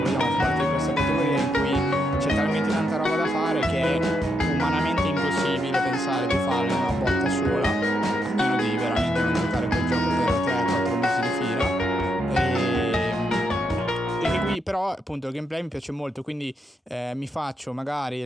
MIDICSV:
0, 0, Header, 1, 5, 480
1, 0, Start_track
1, 0, Key_signature, 6, "major"
1, 0, Tempo, 379747
1, 1248, Time_signature, 7, 3, 24, 8
1, 18404, End_track
2, 0, Start_track
2, 0, Title_t, "Clean electric guitar"
2, 0, Program_c, 0, 27
2, 260, Note_on_c, 0, 70, 78
2, 505, Note_on_c, 0, 66, 75
2, 514, Note_off_c, 0, 70, 0
2, 756, Note_off_c, 0, 66, 0
2, 759, Note_on_c, 0, 73, 74
2, 1221, Note_off_c, 0, 73, 0
2, 1226, Note_on_c, 0, 71, 89
2, 1716, Note_off_c, 0, 71, 0
2, 1956, Note_on_c, 0, 70, 72
2, 2183, Note_off_c, 0, 70, 0
2, 2183, Note_on_c, 0, 66, 77
2, 2434, Note_on_c, 0, 73, 75
2, 2435, Note_off_c, 0, 66, 0
2, 2898, Note_off_c, 0, 73, 0
2, 2903, Note_on_c, 0, 75, 91
2, 3138, Note_on_c, 0, 70, 67
2, 3155, Note_off_c, 0, 75, 0
2, 3633, Note_off_c, 0, 70, 0
2, 3860, Note_on_c, 0, 66, 76
2, 4107, Note_on_c, 0, 68, 71
2, 4114, Note_off_c, 0, 66, 0
2, 4586, Note_on_c, 0, 76, 95
2, 4598, Note_off_c, 0, 68, 0
2, 4837, Note_off_c, 0, 76, 0
2, 4845, Note_on_c, 0, 71, 69
2, 5327, Note_off_c, 0, 71, 0
2, 5564, Note_on_c, 0, 68, 74
2, 5812, Note_off_c, 0, 68, 0
2, 5812, Note_on_c, 0, 70, 76
2, 6292, Note_off_c, 0, 70, 0
2, 6292, Note_on_c, 0, 73, 89
2, 6531, Note_on_c, 0, 70, 72
2, 6532, Note_off_c, 0, 73, 0
2, 7011, Note_off_c, 0, 70, 0
2, 7258, Note_on_c, 0, 66, 77
2, 7500, Note_off_c, 0, 66, 0
2, 7500, Note_on_c, 0, 68, 71
2, 7970, Note_on_c, 0, 73, 91
2, 7976, Note_off_c, 0, 68, 0
2, 8211, Note_off_c, 0, 73, 0
2, 8231, Note_on_c, 0, 70, 72
2, 8702, Note_off_c, 0, 70, 0
2, 8937, Note_on_c, 0, 66, 73
2, 9170, Note_off_c, 0, 66, 0
2, 9175, Note_on_c, 0, 68, 71
2, 9654, Note_off_c, 0, 68, 0
2, 9662, Note_on_c, 0, 75, 84
2, 9888, Note_on_c, 0, 70, 77
2, 9897, Note_off_c, 0, 75, 0
2, 10369, Note_off_c, 0, 70, 0
2, 10609, Note_on_c, 0, 66, 73
2, 10849, Note_off_c, 0, 66, 0
2, 10856, Note_on_c, 0, 68, 75
2, 11331, Note_on_c, 0, 76, 93
2, 11332, Note_off_c, 0, 68, 0
2, 11570, Note_off_c, 0, 76, 0
2, 11573, Note_on_c, 0, 71, 71
2, 12049, Note_off_c, 0, 71, 0
2, 12288, Note_on_c, 0, 68, 77
2, 12537, Note_off_c, 0, 68, 0
2, 12537, Note_on_c, 0, 70, 76
2, 12991, Note_on_c, 0, 73, 91
2, 13009, Note_off_c, 0, 70, 0
2, 13237, Note_off_c, 0, 73, 0
2, 13240, Note_on_c, 0, 70, 75
2, 13719, Note_off_c, 0, 70, 0
2, 13948, Note_on_c, 0, 66, 78
2, 14185, Note_off_c, 0, 66, 0
2, 14190, Note_on_c, 0, 68, 77
2, 14670, Note_on_c, 0, 73, 98
2, 14673, Note_off_c, 0, 68, 0
2, 14907, Note_off_c, 0, 73, 0
2, 14912, Note_on_c, 0, 70, 73
2, 15394, Note_off_c, 0, 70, 0
2, 15628, Note_on_c, 0, 66, 77
2, 15865, Note_off_c, 0, 66, 0
2, 15865, Note_on_c, 0, 68, 78
2, 16351, Note_off_c, 0, 68, 0
2, 16355, Note_on_c, 0, 75, 84
2, 16822, Note_off_c, 0, 75, 0
2, 16827, Note_on_c, 0, 70, 74
2, 17068, Note_off_c, 0, 70, 0
2, 17068, Note_on_c, 0, 73, 66
2, 17545, Note_off_c, 0, 73, 0
2, 17550, Note_on_c, 0, 70, 65
2, 18008, Note_off_c, 0, 70, 0
2, 18013, Note_on_c, 0, 76, 86
2, 18404, Note_off_c, 0, 76, 0
2, 18404, End_track
3, 0, Start_track
3, 0, Title_t, "Clean electric guitar"
3, 0, Program_c, 1, 27
3, 0, Note_on_c, 1, 42, 83
3, 0, Note_on_c, 1, 54, 63
3, 0, Note_on_c, 1, 63, 57
3, 19, Note_on_c, 1, 70, 59
3, 288, Note_on_c, 1, 75, 57
3, 513, Note_off_c, 1, 70, 0
3, 527, Note_on_c, 1, 70, 66
3, 772, Note_off_c, 1, 54, 0
3, 777, Note_on_c, 1, 54, 62
3, 992, Note_off_c, 1, 63, 0
3, 1007, Note_on_c, 1, 63, 56
3, 1217, Note_on_c, 1, 49, 85
3, 1218, Note_off_c, 1, 63, 0
3, 1218, Note_off_c, 1, 70, 0
3, 1218, Note_off_c, 1, 75, 0
3, 1229, Note_off_c, 1, 54, 0
3, 1234, Note_on_c, 1, 54, 69
3, 1242, Note_off_c, 1, 42, 0
3, 1242, Note_on_c, 1, 59, 66
3, 1249, Note_on_c, 1, 68, 64
3, 1256, Note_on_c, 1, 73, 75
3, 1438, Note_off_c, 1, 59, 0
3, 1453, Note_on_c, 1, 59, 54
3, 1695, Note_off_c, 1, 68, 0
3, 1710, Note_on_c, 1, 68, 63
3, 1947, Note_off_c, 1, 73, 0
3, 1952, Note_on_c, 1, 70, 58
3, 2169, Note_off_c, 1, 68, 0
3, 2185, Note_on_c, 1, 68, 61
3, 2406, Note_off_c, 1, 54, 0
3, 2421, Note_on_c, 1, 54, 63
3, 2666, Note_off_c, 1, 59, 0
3, 2681, Note_on_c, 1, 59, 56
3, 2887, Note_off_c, 1, 68, 0
3, 2890, Note_off_c, 1, 70, 0
3, 2896, Note_on_c, 1, 44, 76
3, 2911, Note_off_c, 1, 49, 0
3, 3140, Note_off_c, 1, 59, 0
3, 3155, Note_on_c, 1, 59, 59
3, 3373, Note_off_c, 1, 54, 0
3, 3378, Note_on_c, 1, 56, 62
3, 3593, Note_off_c, 1, 59, 0
3, 3598, Note_on_c, 1, 59, 61
3, 3847, Note_on_c, 1, 51, 61
3, 4077, Note_off_c, 1, 59, 0
3, 4092, Note_on_c, 1, 59, 57
3, 4331, Note_off_c, 1, 56, 0
3, 4336, Note_on_c, 1, 56, 59
3, 4559, Note_off_c, 1, 51, 0
3, 4564, Note_off_c, 1, 44, 0
3, 4585, Note_on_c, 1, 52, 83
3, 4819, Note_off_c, 1, 59, 0
3, 4824, Note_on_c, 1, 63, 57
3, 5095, Note_off_c, 1, 56, 0
3, 5100, Note_on_c, 1, 56, 69
3, 5317, Note_off_c, 1, 63, 0
3, 5355, Note_on_c, 1, 63, 61
3, 5582, Note_on_c, 1, 47, 67
3, 5810, Note_off_c, 1, 63, 0
3, 5825, Note_on_c, 1, 63, 57
3, 6037, Note_off_c, 1, 56, 0
3, 6043, Note_on_c, 1, 56, 62
3, 6250, Note_off_c, 1, 52, 0
3, 6268, Note_off_c, 1, 47, 0
3, 6269, Note_off_c, 1, 63, 0
3, 6286, Note_on_c, 1, 42, 81
3, 6324, Note_off_c, 1, 56, 0
3, 6555, Note_on_c, 1, 65, 60
3, 6799, Note_on_c, 1, 54, 65
3, 7048, Note_off_c, 1, 65, 0
3, 7053, Note_on_c, 1, 65, 61
3, 7294, Note_on_c, 1, 49, 61
3, 7513, Note_off_c, 1, 65, 0
3, 7546, Note_on_c, 1, 65, 61
3, 7753, Note_off_c, 1, 49, 0
3, 7759, Note_off_c, 1, 54, 0
3, 7764, Note_on_c, 1, 54, 67
3, 7970, Note_off_c, 1, 42, 0
3, 7971, Note_off_c, 1, 65, 0
3, 7999, Note_on_c, 1, 42, 76
3, 8235, Note_on_c, 1, 65, 58
3, 8467, Note_off_c, 1, 54, 0
3, 8472, Note_on_c, 1, 54, 63
3, 8704, Note_off_c, 1, 65, 0
3, 8720, Note_on_c, 1, 65, 60
3, 8963, Note_on_c, 1, 49, 69
3, 9186, Note_off_c, 1, 65, 0
3, 9212, Note_on_c, 1, 65, 62
3, 9427, Note_off_c, 1, 49, 0
3, 9443, Note_off_c, 1, 54, 0
3, 9448, Note_on_c, 1, 54, 58
3, 9643, Note_off_c, 1, 65, 0
3, 9665, Note_off_c, 1, 42, 0
3, 9679, Note_on_c, 1, 44, 84
3, 9935, Note_on_c, 1, 59, 59
3, 10144, Note_off_c, 1, 54, 0
3, 10149, Note_on_c, 1, 56, 65
3, 10389, Note_off_c, 1, 59, 0
3, 10394, Note_on_c, 1, 59, 62
3, 10605, Note_on_c, 1, 51, 66
3, 10844, Note_off_c, 1, 59, 0
3, 10859, Note_on_c, 1, 59, 61
3, 11081, Note_off_c, 1, 56, 0
3, 11086, Note_on_c, 1, 56, 65
3, 11297, Note_off_c, 1, 51, 0
3, 11314, Note_off_c, 1, 44, 0
3, 11332, Note_on_c, 1, 52, 78
3, 11573, Note_off_c, 1, 59, 0
3, 11580, Note_on_c, 1, 63, 60
3, 11800, Note_off_c, 1, 56, 0
3, 11805, Note_on_c, 1, 56, 67
3, 12022, Note_off_c, 1, 63, 0
3, 12037, Note_on_c, 1, 63, 63
3, 12272, Note_on_c, 1, 47, 66
3, 12508, Note_off_c, 1, 63, 0
3, 12523, Note_on_c, 1, 63, 63
3, 12769, Note_off_c, 1, 56, 0
3, 12774, Note_on_c, 1, 56, 64
3, 12968, Note_off_c, 1, 47, 0
3, 12974, Note_off_c, 1, 63, 0
3, 12976, Note_off_c, 1, 52, 0
3, 12991, Note_on_c, 1, 42, 83
3, 13028, Note_off_c, 1, 56, 0
3, 13259, Note_on_c, 1, 65, 59
3, 13468, Note_on_c, 1, 54, 67
3, 13717, Note_off_c, 1, 65, 0
3, 13722, Note_on_c, 1, 65, 63
3, 13947, Note_on_c, 1, 49, 69
3, 14194, Note_off_c, 1, 65, 0
3, 14199, Note_on_c, 1, 65, 64
3, 14429, Note_off_c, 1, 54, 0
3, 14432, Note_off_c, 1, 49, 0
3, 14444, Note_on_c, 1, 54, 64
3, 14671, Note_off_c, 1, 42, 0
3, 14691, Note_on_c, 1, 42, 79
3, 14729, Note_off_c, 1, 65, 0
3, 14933, Note_on_c, 1, 65, 60
3, 15121, Note_off_c, 1, 54, 0
3, 15136, Note_on_c, 1, 54, 67
3, 15401, Note_off_c, 1, 65, 0
3, 15416, Note_on_c, 1, 65, 62
3, 15643, Note_on_c, 1, 49, 66
3, 15851, Note_off_c, 1, 65, 0
3, 15866, Note_on_c, 1, 65, 65
3, 16091, Note_off_c, 1, 54, 0
3, 16106, Note_on_c, 1, 54, 65
3, 16120, Note_off_c, 1, 49, 0
3, 16323, Note_off_c, 1, 65, 0
3, 16340, Note_off_c, 1, 42, 0
3, 16345, Note_on_c, 1, 46, 70
3, 16352, Note_off_c, 1, 54, 0
3, 16356, Note_on_c, 1, 68, 66
3, 16584, Note_on_c, 1, 65, 54
3, 16821, Note_off_c, 1, 68, 0
3, 16826, Note_on_c, 1, 68, 54
3, 17061, Note_on_c, 1, 58, 61
3, 17305, Note_off_c, 1, 65, 0
3, 17310, Note_on_c, 1, 63, 56
3, 17419, Note_off_c, 1, 63, 0
3, 17419, Note_on_c, 1, 65, 48
3, 17531, Note_off_c, 1, 68, 0
3, 17536, Note_on_c, 1, 53, 57
3, 17536, Note_on_c, 1, 70, 55
3, 17764, Note_off_c, 1, 65, 0
3, 17780, Note_on_c, 1, 65, 54
3, 18002, Note_off_c, 1, 70, 0
3, 18003, Note_off_c, 1, 53, 0
3, 18004, Note_off_c, 1, 65, 0
3, 18007, Note_off_c, 1, 58, 0
3, 18010, Note_off_c, 1, 46, 0
3, 18025, Note_on_c, 1, 49, 71
3, 18031, Note_on_c, 1, 56, 62
3, 18054, Note_on_c, 1, 59, 66
3, 18057, Note_on_c, 1, 64, 60
3, 18061, Note_on_c, 1, 71, 69
3, 18265, Note_off_c, 1, 64, 0
3, 18281, Note_on_c, 1, 64, 56
3, 18404, Note_off_c, 1, 49, 0
3, 18404, Note_off_c, 1, 56, 0
3, 18404, Note_off_c, 1, 59, 0
3, 18404, Note_off_c, 1, 64, 0
3, 18404, Note_off_c, 1, 71, 0
3, 18404, End_track
4, 0, Start_track
4, 0, Title_t, "Fingered electric bass"
4, 0, Program_c, 2, 33
4, 0, Note_on_c, 2, 30, 95
4, 539, Note_off_c, 2, 30, 0
4, 539, Note_on_c, 2, 39, 103
4, 1094, Note_off_c, 2, 39, 0
4, 1258, Note_on_c, 2, 37, 90
4, 1440, Note_off_c, 2, 37, 0
4, 1491, Note_on_c, 2, 49, 81
4, 1676, Note_off_c, 2, 49, 0
4, 1978, Note_on_c, 2, 37, 80
4, 2067, Note_off_c, 2, 37, 0
4, 2216, Note_on_c, 2, 49, 87
4, 2772, Note_off_c, 2, 49, 0
4, 2919, Note_on_c, 2, 44, 105
4, 3669, Note_off_c, 2, 44, 0
4, 4606, Note_on_c, 2, 40, 97
4, 5167, Note_off_c, 2, 40, 0
4, 5326, Note_on_c, 2, 35, 83
4, 5514, Note_off_c, 2, 35, 0
4, 5572, Note_on_c, 2, 40, 99
4, 6132, Note_off_c, 2, 40, 0
4, 6292, Note_on_c, 2, 42, 103
4, 7039, Note_off_c, 2, 42, 0
4, 7991, Note_on_c, 2, 42, 98
4, 8544, Note_off_c, 2, 42, 0
4, 8704, Note_on_c, 2, 37, 83
4, 8886, Note_off_c, 2, 37, 0
4, 8946, Note_on_c, 2, 42, 99
4, 9500, Note_off_c, 2, 42, 0
4, 9663, Note_on_c, 2, 44, 109
4, 10404, Note_off_c, 2, 44, 0
4, 11343, Note_on_c, 2, 40, 101
4, 11896, Note_off_c, 2, 40, 0
4, 12055, Note_on_c, 2, 35, 87
4, 12238, Note_off_c, 2, 35, 0
4, 12292, Note_on_c, 2, 40, 107
4, 12847, Note_off_c, 2, 40, 0
4, 13011, Note_on_c, 2, 42, 108
4, 13752, Note_off_c, 2, 42, 0
4, 14693, Note_on_c, 2, 42, 101
4, 15246, Note_off_c, 2, 42, 0
4, 15400, Note_on_c, 2, 37, 89
4, 15585, Note_off_c, 2, 37, 0
4, 15643, Note_on_c, 2, 42, 103
4, 16201, Note_off_c, 2, 42, 0
4, 16358, Note_on_c, 2, 34, 96
4, 16920, Note_off_c, 2, 34, 0
4, 17083, Note_on_c, 2, 32, 85
4, 17269, Note_off_c, 2, 32, 0
4, 17317, Note_on_c, 2, 34, 79
4, 17881, Note_off_c, 2, 34, 0
4, 18050, Note_on_c, 2, 37, 85
4, 18404, Note_off_c, 2, 37, 0
4, 18404, End_track
5, 0, Start_track
5, 0, Title_t, "Drums"
5, 67, Note_on_c, 9, 42, 92
5, 75, Note_on_c, 9, 38, 106
5, 193, Note_off_c, 9, 42, 0
5, 202, Note_off_c, 9, 38, 0
5, 304, Note_on_c, 9, 42, 61
5, 431, Note_off_c, 9, 42, 0
5, 537, Note_on_c, 9, 36, 106
5, 539, Note_on_c, 9, 42, 84
5, 548, Note_on_c, 9, 38, 31
5, 663, Note_off_c, 9, 36, 0
5, 665, Note_off_c, 9, 42, 0
5, 674, Note_off_c, 9, 38, 0
5, 785, Note_on_c, 9, 42, 62
5, 794, Note_on_c, 9, 38, 32
5, 912, Note_off_c, 9, 42, 0
5, 921, Note_off_c, 9, 38, 0
5, 1033, Note_on_c, 9, 42, 66
5, 1159, Note_off_c, 9, 42, 0
5, 1256, Note_on_c, 9, 36, 101
5, 1261, Note_on_c, 9, 42, 90
5, 1383, Note_off_c, 9, 36, 0
5, 1387, Note_off_c, 9, 42, 0
5, 1497, Note_on_c, 9, 42, 68
5, 1624, Note_off_c, 9, 42, 0
5, 1731, Note_on_c, 9, 42, 96
5, 1740, Note_on_c, 9, 38, 108
5, 1858, Note_off_c, 9, 42, 0
5, 1866, Note_off_c, 9, 38, 0
5, 1975, Note_on_c, 9, 36, 76
5, 1975, Note_on_c, 9, 42, 65
5, 1984, Note_on_c, 9, 38, 32
5, 2101, Note_off_c, 9, 42, 0
5, 2102, Note_off_c, 9, 36, 0
5, 2110, Note_off_c, 9, 38, 0
5, 2214, Note_on_c, 9, 36, 96
5, 2221, Note_on_c, 9, 38, 59
5, 2340, Note_off_c, 9, 36, 0
5, 2347, Note_off_c, 9, 38, 0
5, 2459, Note_on_c, 9, 47, 62
5, 2586, Note_off_c, 9, 47, 0
5, 2689, Note_on_c, 9, 43, 99
5, 2816, Note_off_c, 9, 43, 0
5, 2920, Note_on_c, 9, 42, 93
5, 2926, Note_on_c, 9, 36, 112
5, 3047, Note_off_c, 9, 42, 0
5, 3052, Note_off_c, 9, 36, 0
5, 3175, Note_on_c, 9, 42, 64
5, 3184, Note_on_c, 9, 38, 33
5, 3301, Note_off_c, 9, 42, 0
5, 3310, Note_off_c, 9, 38, 0
5, 3408, Note_on_c, 9, 42, 93
5, 3416, Note_on_c, 9, 38, 113
5, 3534, Note_off_c, 9, 42, 0
5, 3543, Note_off_c, 9, 38, 0
5, 3643, Note_on_c, 9, 42, 62
5, 3769, Note_off_c, 9, 42, 0
5, 3887, Note_on_c, 9, 42, 83
5, 4013, Note_off_c, 9, 42, 0
5, 4133, Note_on_c, 9, 42, 59
5, 4260, Note_off_c, 9, 42, 0
5, 4371, Note_on_c, 9, 42, 62
5, 4497, Note_off_c, 9, 42, 0
5, 4604, Note_on_c, 9, 42, 89
5, 4606, Note_on_c, 9, 36, 99
5, 4730, Note_off_c, 9, 42, 0
5, 4732, Note_off_c, 9, 36, 0
5, 4849, Note_on_c, 9, 42, 66
5, 4857, Note_on_c, 9, 38, 34
5, 4975, Note_off_c, 9, 42, 0
5, 4984, Note_off_c, 9, 38, 0
5, 5088, Note_on_c, 9, 42, 98
5, 5097, Note_on_c, 9, 38, 113
5, 5215, Note_off_c, 9, 42, 0
5, 5223, Note_off_c, 9, 38, 0
5, 5329, Note_on_c, 9, 42, 67
5, 5330, Note_on_c, 9, 36, 75
5, 5338, Note_on_c, 9, 38, 33
5, 5456, Note_off_c, 9, 36, 0
5, 5456, Note_off_c, 9, 42, 0
5, 5465, Note_off_c, 9, 38, 0
5, 5569, Note_on_c, 9, 36, 103
5, 5570, Note_on_c, 9, 42, 91
5, 5695, Note_off_c, 9, 36, 0
5, 5696, Note_off_c, 9, 42, 0
5, 5813, Note_on_c, 9, 42, 71
5, 5940, Note_off_c, 9, 42, 0
5, 6052, Note_on_c, 9, 42, 70
5, 6061, Note_on_c, 9, 38, 35
5, 6178, Note_off_c, 9, 42, 0
5, 6187, Note_off_c, 9, 38, 0
5, 6292, Note_on_c, 9, 42, 95
5, 6296, Note_on_c, 9, 36, 110
5, 6419, Note_off_c, 9, 42, 0
5, 6423, Note_off_c, 9, 36, 0
5, 6548, Note_on_c, 9, 42, 70
5, 6674, Note_off_c, 9, 42, 0
5, 6786, Note_on_c, 9, 42, 96
5, 6794, Note_on_c, 9, 38, 113
5, 6912, Note_off_c, 9, 42, 0
5, 6921, Note_off_c, 9, 38, 0
5, 7025, Note_on_c, 9, 42, 71
5, 7034, Note_on_c, 9, 38, 33
5, 7152, Note_off_c, 9, 42, 0
5, 7161, Note_off_c, 9, 38, 0
5, 7269, Note_on_c, 9, 42, 88
5, 7395, Note_off_c, 9, 42, 0
5, 7506, Note_on_c, 9, 42, 62
5, 7633, Note_off_c, 9, 42, 0
5, 7745, Note_on_c, 9, 42, 69
5, 7872, Note_off_c, 9, 42, 0
5, 7981, Note_on_c, 9, 42, 89
5, 7987, Note_on_c, 9, 36, 108
5, 8108, Note_off_c, 9, 42, 0
5, 8114, Note_off_c, 9, 36, 0
5, 8230, Note_on_c, 9, 42, 62
5, 8357, Note_off_c, 9, 42, 0
5, 8463, Note_on_c, 9, 42, 93
5, 8472, Note_on_c, 9, 38, 118
5, 8590, Note_off_c, 9, 42, 0
5, 8599, Note_off_c, 9, 38, 0
5, 8704, Note_on_c, 9, 42, 67
5, 8709, Note_on_c, 9, 36, 76
5, 8713, Note_on_c, 9, 38, 35
5, 8830, Note_off_c, 9, 42, 0
5, 8835, Note_off_c, 9, 36, 0
5, 8839, Note_off_c, 9, 38, 0
5, 8948, Note_on_c, 9, 36, 105
5, 8950, Note_on_c, 9, 38, 58
5, 9074, Note_off_c, 9, 36, 0
5, 9076, Note_off_c, 9, 38, 0
5, 9180, Note_on_c, 9, 47, 61
5, 9306, Note_off_c, 9, 47, 0
5, 9420, Note_on_c, 9, 43, 105
5, 9546, Note_off_c, 9, 43, 0
5, 9660, Note_on_c, 9, 42, 93
5, 9660, Note_on_c, 9, 55, 84
5, 9666, Note_on_c, 9, 36, 107
5, 9787, Note_off_c, 9, 42, 0
5, 9787, Note_off_c, 9, 55, 0
5, 9792, Note_off_c, 9, 36, 0
5, 9905, Note_on_c, 9, 42, 70
5, 10031, Note_off_c, 9, 42, 0
5, 10148, Note_on_c, 9, 42, 100
5, 10156, Note_on_c, 9, 38, 117
5, 10274, Note_off_c, 9, 42, 0
5, 10283, Note_off_c, 9, 38, 0
5, 10388, Note_on_c, 9, 42, 71
5, 10514, Note_off_c, 9, 42, 0
5, 10627, Note_on_c, 9, 42, 91
5, 10754, Note_off_c, 9, 42, 0
5, 10864, Note_on_c, 9, 42, 64
5, 10990, Note_off_c, 9, 42, 0
5, 11105, Note_on_c, 9, 42, 69
5, 11232, Note_off_c, 9, 42, 0
5, 11340, Note_on_c, 9, 36, 111
5, 11348, Note_on_c, 9, 42, 92
5, 11466, Note_off_c, 9, 36, 0
5, 11474, Note_off_c, 9, 42, 0
5, 11583, Note_on_c, 9, 42, 66
5, 11592, Note_on_c, 9, 38, 34
5, 11710, Note_off_c, 9, 42, 0
5, 11719, Note_off_c, 9, 38, 0
5, 11814, Note_on_c, 9, 42, 91
5, 11823, Note_on_c, 9, 38, 121
5, 11940, Note_off_c, 9, 42, 0
5, 11949, Note_off_c, 9, 38, 0
5, 12054, Note_on_c, 9, 36, 78
5, 12055, Note_on_c, 9, 42, 65
5, 12064, Note_on_c, 9, 38, 33
5, 12181, Note_off_c, 9, 36, 0
5, 12182, Note_off_c, 9, 42, 0
5, 12190, Note_off_c, 9, 38, 0
5, 12294, Note_on_c, 9, 36, 99
5, 12295, Note_on_c, 9, 42, 88
5, 12304, Note_on_c, 9, 38, 34
5, 12420, Note_off_c, 9, 36, 0
5, 12421, Note_off_c, 9, 42, 0
5, 12430, Note_off_c, 9, 38, 0
5, 12537, Note_on_c, 9, 42, 65
5, 12663, Note_off_c, 9, 42, 0
5, 12774, Note_on_c, 9, 42, 66
5, 12783, Note_on_c, 9, 38, 34
5, 12901, Note_off_c, 9, 42, 0
5, 12909, Note_off_c, 9, 38, 0
5, 13012, Note_on_c, 9, 42, 94
5, 13013, Note_on_c, 9, 36, 110
5, 13139, Note_off_c, 9, 42, 0
5, 13140, Note_off_c, 9, 36, 0
5, 13258, Note_on_c, 9, 42, 68
5, 13385, Note_off_c, 9, 42, 0
5, 13498, Note_on_c, 9, 42, 103
5, 13507, Note_on_c, 9, 38, 111
5, 13624, Note_off_c, 9, 42, 0
5, 13633, Note_off_c, 9, 38, 0
5, 13737, Note_on_c, 9, 42, 70
5, 13863, Note_off_c, 9, 42, 0
5, 13975, Note_on_c, 9, 42, 93
5, 14102, Note_off_c, 9, 42, 0
5, 14218, Note_on_c, 9, 42, 67
5, 14227, Note_on_c, 9, 38, 33
5, 14344, Note_off_c, 9, 42, 0
5, 14353, Note_off_c, 9, 38, 0
5, 14453, Note_on_c, 9, 42, 75
5, 14579, Note_off_c, 9, 42, 0
5, 14690, Note_on_c, 9, 36, 117
5, 14695, Note_on_c, 9, 42, 100
5, 14817, Note_off_c, 9, 36, 0
5, 14821, Note_off_c, 9, 42, 0
5, 14928, Note_on_c, 9, 36, 60
5, 15054, Note_off_c, 9, 36, 0
5, 15166, Note_on_c, 9, 36, 62
5, 15293, Note_off_c, 9, 36, 0
5, 15634, Note_on_c, 9, 45, 77
5, 15642, Note_on_c, 9, 36, 106
5, 15760, Note_off_c, 9, 45, 0
5, 15769, Note_off_c, 9, 36, 0
5, 15885, Note_on_c, 9, 38, 83
5, 16011, Note_off_c, 9, 38, 0
5, 16117, Note_on_c, 9, 43, 88
5, 16243, Note_off_c, 9, 43, 0
5, 16347, Note_on_c, 9, 49, 84
5, 16358, Note_on_c, 9, 36, 103
5, 16474, Note_off_c, 9, 49, 0
5, 16484, Note_off_c, 9, 36, 0
5, 16592, Note_on_c, 9, 42, 53
5, 16718, Note_off_c, 9, 42, 0
5, 16828, Note_on_c, 9, 42, 79
5, 16837, Note_on_c, 9, 38, 97
5, 16954, Note_off_c, 9, 42, 0
5, 16963, Note_off_c, 9, 38, 0
5, 17071, Note_on_c, 9, 42, 54
5, 17080, Note_on_c, 9, 36, 72
5, 17197, Note_off_c, 9, 42, 0
5, 17206, Note_off_c, 9, 36, 0
5, 17316, Note_on_c, 9, 42, 73
5, 17320, Note_on_c, 9, 36, 92
5, 17442, Note_off_c, 9, 42, 0
5, 17446, Note_off_c, 9, 36, 0
5, 17554, Note_on_c, 9, 42, 52
5, 17681, Note_off_c, 9, 42, 0
5, 17805, Note_on_c, 9, 42, 60
5, 17931, Note_off_c, 9, 42, 0
5, 18047, Note_on_c, 9, 42, 80
5, 18048, Note_on_c, 9, 36, 104
5, 18174, Note_off_c, 9, 36, 0
5, 18174, Note_off_c, 9, 42, 0
5, 18288, Note_on_c, 9, 42, 59
5, 18404, Note_off_c, 9, 42, 0
5, 18404, End_track
0, 0, End_of_file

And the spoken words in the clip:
vogliamo, fa parte di questa categoria in cui c'è talmente tanta roba da fare che è umanamente impossibile pensare di farla in una botta sola, a meno di veramente non giocare quel gioco per 3-4 mesi di fila. E, ehm, e che qui però appunto il gameplay mi piace molto, quindi eh, mi faccio magari